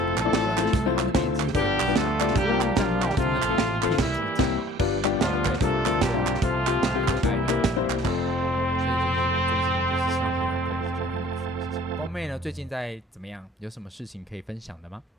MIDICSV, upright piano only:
0, 0, Header, 1, 2, 480
1, 0, Start_track
1, 0, Key_signature, -1, "major"
1, 0, Tempo, 406504
1, 1823, Time_signature, 4, 2, 24, 8
1, 16041, End_track
2, 0, Start_track
2, 0, Title_t, "Upright piano"
2, 0, Program_c, 0, 0
2, 0, Note_on_c, 0, 57, 72
2, 0, Note_on_c, 0, 60, 66
2, 0, Note_on_c, 0, 64, 64
2, 0, Note_on_c, 0, 65, 68
2, 0, Note_on_c, 0, 72, 85
2, 177, Note_off_c, 0, 64, 0
2, 178, Note_off_c, 0, 57, 0
2, 178, Note_off_c, 0, 60, 0
2, 178, Note_off_c, 0, 65, 0
2, 179, Note_off_c, 0, 72, 0
2, 296, Note_on_c, 0, 64, 71
2, 297, Note_on_c, 0, 57, 79
2, 297, Note_on_c, 0, 60, 76
2, 297, Note_on_c, 0, 74, 84
2, 298, Note_on_c, 0, 65, 70
2, 505, Note_off_c, 0, 64, 0
2, 506, Note_off_c, 0, 57, 0
2, 506, Note_off_c, 0, 60, 0
2, 506, Note_off_c, 0, 65, 0
2, 506, Note_off_c, 0, 74, 0
2, 677, Note_on_c, 0, 57, 82
2, 678, Note_on_c, 0, 65, 73
2, 679, Note_on_c, 0, 60, 73
2, 679, Note_on_c, 0, 72, 88
2, 680, Note_on_c, 0, 64, 75
2, 844, Note_off_c, 0, 57, 0
2, 844, Note_off_c, 0, 65, 0
2, 845, Note_off_c, 0, 60, 0
2, 845, Note_off_c, 0, 64, 0
2, 845, Note_off_c, 0, 72, 0
2, 1015, Note_on_c, 0, 57, 89
2, 1015, Note_on_c, 0, 64, 80
2, 1015, Note_on_c, 0, 72, 98
2, 1017, Note_on_c, 0, 65, 77
2, 1018, Note_on_c, 0, 60, 82
2, 1236, Note_off_c, 0, 57, 0
2, 1236, Note_off_c, 0, 64, 0
2, 1236, Note_off_c, 0, 65, 0
2, 1236, Note_off_c, 0, 72, 0
2, 1237, Note_off_c, 0, 60, 0
2, 1349, Note_on_c, 0, 60, 76
2, 1349, Note_on_c, 0, 65, 80
2, 1350, Note_on_c, 0, 57, 84
2, 1350, Note_on_c, 0, 64, 76
2, 1350, Note_on_c, 0, 72, 96
2, 1680, Note_off_c, 0, 60, 0
2, 1680, Note_off_c, 0, 64, 0
2, 1680, Note_off_c, 0, 65, 0
2, 1681, Note_off_c, 0, 57, 0
2, 1681, Note_off_c, 0, 72, 0
2, 1825, Note_on_c, 0, 65, 66
2, 1826, Note_on_c, 0, 43, 63
2, 1826, Note_on_c, 0, 55, 76
2, 1826, Note_on_c, 0, 59, 69
2, 1827, Note_on_c, 0, 62, 69
2, 1829, Note_on_c, 0, 71, 81
2, 2092, Note_off_c, 0, 55, 0
2, 2092, Note_off_c, 0, 59, 0
2, 2092, Note_off_c, 0, 65, 0
2, 2093, Note_off_c, 0, 62, 0
2, 2094, Note_off_c, 0, 71, 0
2, 2218, Note_on_c, 0, 55, 79
2, 2218, Note_on_c, 0, 59, 71
2, 2218, Note_on_c, 0, 62, 69
2, 2218, Note_on_c, 0, 65, 69
2, 2219, Note_on_c, 0, 71, 84
2, 2425, Note_off_c, 0, 55, 0
2, 2425, Note_off_c, 0, 59, 0
2, 2425, Note_off_c, 0, 62, 0
2, 2425, Note_off_c, 0, 65, 0
2, 2425, Note_off_c, 0, 71, 0
2, 2554, Note_off_c, 0, 43, 0
2, 2604, Note_on_c, 0, 62, 74
2, 2605, Note_on_c, 0, 55, 76
2, 2605, Note_on_c, 0, 65, 72
2, 2606, Note_on_c, 0, 59, 74
2, 2608, Note_on_c, 0, 74, 90
2, 2766, Note_off_c, 0, 55, 0
2, 2766, Note_off_c, 0, 62, 0
2, 2766, Note_off_c, 0, 65, 0
2, 2767, Note_off_c, 0, 59, 0
2, 2768, Note_off_c, 0, 74, 0
2, 2790, Note_on_c, 0, 48, 71
2, 2938, Note_on_c, 0, 60, 67
2, 2938, Note_on_c, 0, 70, 85
2, 2939, Note_on_c, 0, 55, 74
2, 2940, Note_on_c, 0, 65, 73
2, 2942, Note_on_c, 0, 62, 73
2, 3156, Note_off_c, 0, 60, 0
2, 3156, Note_off_c, 0, 70, 0
2, 3157, Note_off_c, 0, 55, 0
2, 3157, Note_off_c, 0, 65, 0
2, 3158, Note_off_c, 0, 62, 0
2, 3271, Note_on_c, 0, 55, 70
2, 3271, Note_on_c, 0, 62, 67
2, 3271, Note_on_c, 0, 65, 68
2, 3272, Note_on_c, 0, 60, 68
2, 3272, Note_on_c, 0, 70, 81
2, 3516, Note_off_c, 0, 48, 0
2, 3600, Note_off_c, 0, 55, 0
2, 3600, Note_off_c, 0, 62, 0
2, 3600, Note_off_c, 0, 65, 0
2, 3601, Note_off_c, 0, 60, 0
2, 3601, Note_off_c, 0, 70, 0
2, 3746, Note_on_c, 0, 60, 76
2, 3746, Note_on_c, 0, 69, 81
2, 3748, Note_on_c, 0, 48, 67
2, 3749, Note_on_c, 0, 65, 65
2, 4011, Note_off_c, 0, 60, 0
2, 4011, Note_off_c, 0, 69, 0
2, 4013, Note_off_c, 0, 65, 0
2, 4130, Note_on_c, 0, 60, 80
2, 4133, Note_on_c, 0, 65, 72
2, 4133, Note_on_c, 0, 69, 84
2, 4340, Note_off_c, 0, 60, 0
2, 4342, Note_off_c, 0, 65, 0
2, 4342, Note_off_c, 0, 69, 0
2, 4475, Note_off_c, 0, 48, 0
2, 4522, Note_on_c, 0, 60, 92
2, 4523, Note_on_c, 0, 65, 85
2, 4523, Note_on_c, 0, 69, 103
2, 4685, Note_off_c, 0, 60, 0
2, 4685, Note_off_c, 0, 65, 0
2, 4685, Note_off_c, 0, 69, 0
2, 5180, Note_on_c, 0, 55, 93
2, 5182, Note_on_c, 0, 58, 93
2, 5182, Note_on_c, 0, 60, 95
2, 5182, Note_on_c, 0, 64, 99
2, 5184, Note_on_c, 0, 67, 98
2, 5383, Note_off_c, 0, 55, 0
2, 5384, Note_off_c, 0, 58, 0
2, 5384, Note_off_c, 0, 60, 0
2, 5384, Note_off_c, 0, 64, 0
2, 5385, Note_off_c, 0, 67, 0
2, 5658, Note_on_c, 0, 62, 77
2, 5660, Note_on_c, 0, 43, 72
2, 5660, Note_on_c, 0, 65, 81
2, 5661, Note_on_c, 0, 55, 86
2, 5662, Note_on_c, 0, 71, 87
2, 5663, Note_on_c, 0, 59, 82
2, 5838, Note_off_c, 0, 62, 0
2, 5839, Note_off_c, 0, 65, 0
2, 5840, Note_off_c, 0, 55, 0
2, 5840, Note_off_c, 0, 71, 0
2, 5841, Note_off_c, 0, 59, 0
2, 5956, Note_on_c, 0, 55, 95
2, 5956, Note_on_c, 0, 59, 89
2, 5957, Note_on_c, 0, 62, 87
2, 5957, Note_on_c, 0, 67, 103
2, 5959, Note_on_c, 0, 65, 85
2, 6122, Note_off_c, 0, 55, 0
2, 6122, Note_off_c, 0, 59, 0
2, 6122, Note_off_c, 0, 62, 0
2, 6122, Note_off_c, 0, 67, 0
2, 6123, Note_off_c, 0, 65, 0
2, 6294, Note_on_c, 0, 59, 70
2, 6294, Note_on_c, 0, 62, 68
2, 6295, Note_on_c, 0, 65, 69
2, 6296, Note_on_c, 0, 55, 69
2, 6296, Note_on_c, 0, 71, 78
2, 6391, Note_off_c, 0, 43, 0
2, 6514, Note_off_c, 0, 59, 0
2, 6514, Note_off_c, 0, 62, 0
2, 6515, Note_off_c, 0, 55, 0
2, 6515, Note_off_c, 0, 65, 0
2, 6515, Note_off_c, 0, 71, 0
2, 6620, Note_on_c, 0, 70, 82
2, 6621, Note_on_c, 0, 55, 74
2, 6621, Note_on_c, 0, 60, 73
2, 6622, Note_on_c, 0, 65, 70
2, 6623, Note_on_c, 0, 62, 74
2, 6624, Note_on_c, 0, 48, 63
2, 6799, Note_off_c, 0, 70, 0
2, 6800, Note_off_c, 0, 55, 0
2, 6800, Note_off_c, 0, 60, 0
2, 6800, Note_off_c, 0, 65, 0
2, 6801, Note_off_c, 0, 62, 0
2, 6915, Note_on_c, 0, 60, 74
2, 6915, Note_on_c, 0, 62, 72
2, 6916, Note_on_c, 0, 55, 76
2, 6916, Note_on_c, 0, 65, 71
2, 6916, Note_on_c, 0, 70, 86
2, 7081, Note_off_c, 0, 60, 0
2, 7081, Note_off_c, 0, 62, 0
2, 7082, Note_off_c, 0, 55, 0
2, 7082, Note_off_c, 0, 65, 0
2, 7082, Note_off_c, 0, 70, 0
2, 7246, Note_on_c, 0, 55, 78
2, 7249, Note_on_c, 0, 65, 70
2, 7250, Note_on_c, 0, 60, 69
2, 7250, Note_on_c, 0, 62, 73
2, 7250, Note_on_c, 0, 67, 84
2, 7354, Note_off_c, 0, 48, 0
2, 7470, Note_off_c, 0, 55, 0
2, 7472, Note_off_c, 0, 60, 0
2, 7472, Note_off_c, 0, 62, 0
2, 7472, Note_off_c, 0, 65, 0
2, 7472, Note_off_c, 0, 67, 0
2, 7580, Note_on_c, 0, 48, 60
2, 7580, Note_on_c, 0, 65, 66
2, 7581, Note_on_c, 0, 60, 73
2, 7581, Note_on_c, 0, 69, 78
2, 7760, Note_off_c, 0, 60, 0
2, 7760, Note_off_c, 0, 65, 0
2, 7760, Note_off_c, 0, 69, 0
2, 7876, Note_on_c, 0, 60, 74
2, 7878, Note_on_c, 0, 67, 93
2, 7880, Note_on_c, 0, 65, 76
2, 8042, Note_off_c, 0, 60, 0
2, 8043, Note_off_c, 0, 67, 0
2, 8044, Note_off_c, 0, 65, 0
2, 8207, Note_on_c, 0, 65, 80
2, 8208, Note_on_c, 0, 60, 86
2, 8210, Note_on_c, 0, 67, 97
2, 8312, Note_off_c, 0, 48, 0
2, 8431, Note_off_c, 0, 60, 0
2, 8431, Note_off_c, 0, 65, 0
2, 8433, Note_off_c, 0, 67, 0
2, 8538, Note_on_c, 0, 58, 68
2, 8540, Note_on_c, 0, 48, 62
2, 8540, Note_on_c, 0, 60, 72
2, 8541, Note_on_c, 0, 55, 77
2, 8542, Note_on_c, 0, 64, 68
2, 8542, Note_on_c, 0, 70, 78
2, 8719, Note_off_c, 0, 58, 0
2, 8720, Note_off_c, 0, 60, 0
2, 8721, Note_off_c, 0, 55, 0
2, 8721, Note_off_c, 0, 64, 0
2, 8721, Note_off_c, 0, 70, 0
2, 8836, Note_on_c, 0, 55, 76
2, 8837, Note_on_c, 0, 58, 73
2, 8837, Note_on_c, 0, 60, 75
2, 8837, Note_on_c, 0, 70, 84
2, 8839, Note_on_c, 0, 64, 71
2, 9002, Note_off_c, 0, 55, 0
2, 9003, Note_off_c, 0, 58, 0
2, 9003, Note_off_c, 0, 60, 0
2, 9003, Note_off_c, 0, 70, 0
2, 9004, Note_off_c, 0, 64, 0
2, 9167, Note_on_c, 0, 58, 83
2, 9168, Note_on_c, 0, 55, 90
2, 9168, Note_on_c, 0, 60, 87
2, 9170, Note_on_c, 0, 64, 86
2, 9172, Note_on_c, 0, 72, 99
2, 9272, Note_off_c, 0, 48, 0
2, 9392, Note_off_c, 0, 55, 0
2, 9392, Note_off_c, 0, 58, 0
2, 9392, Note_off_c, 0, 60, 0
2, 9393, Note_off_c, 0, 64, 0
2, 9394, Note_off_c, 0, 72, 0
2, 9472, Note_on_c, 0, 53, 81
2, 9487, Note_on_c, 0, 57, 75
2, 9497, Note_on_c, 0, 41, 72
2, 9506, Note_on_c, 0, 60, 69
2, 9521, Note_on_c, 0, 69, 85
2, 14914, Note_off_c, 0, 53, 0
2, 14929, Note_off_c, 0, 57, 0
2, 14939, Note_off_c, 0, 41, 0
2, 14948, Note_off_c, 0, 60, 0
2, 14963, Note_off_c, 0, 69, 0
2, 16041, End_track
0, 0, End_of_file